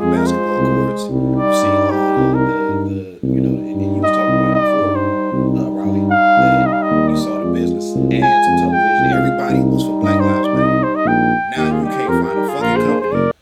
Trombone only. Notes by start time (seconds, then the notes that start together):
Already playing: G#3
1.09 G3
3.22 G3
5.33 G3
7.42 G#3
9.50 G3
11.84 G3
12.35 G3
12.86 A#3